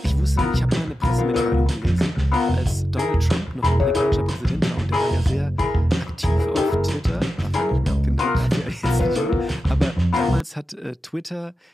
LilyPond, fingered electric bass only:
\new Staff \with { instrumentName = "Fingered electric bass" } { \clef bass \time 4/4 \key des \mixolydian \tempo 4 = 92 des,8 r16 ces,16 r8 ces,16 r8 des,16 r16 f,16 r16 des,16 r16 f,,16 | ges,,8 r16 fes,,16 r8 fes,,16 r8 ges,,16 r16 bes,,16 r16 ges,,16 r16 f,,16 | ges,,8 r16 fes,,16 r8 fes,,16 r8 ges,,16 r16 bes,,16 r16 ges,,16 r16 c,16 | des,8 r16 ces,16 r8 ces,16 r4 des,16 r16 f,16 r16 c,16 | }